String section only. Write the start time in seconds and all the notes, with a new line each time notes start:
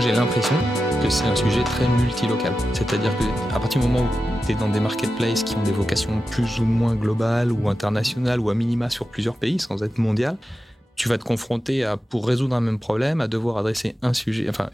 Already playing: D4 A4 B4
3.50 A3 C4 E4
5.96 D4
8.40 A4 B4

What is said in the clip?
j'ai l'impression, que c'est un sujet très multilocal. C'est-à-dire que à partir du moment où, tu es dans des marketplaces qui ont des vocations plus ou moins globales ou internationales ou à minima sur plusieurs pays sans être mondial, tu vas te confronter à, pour résoudre un même problème, à devoir adresser un sujet, enfin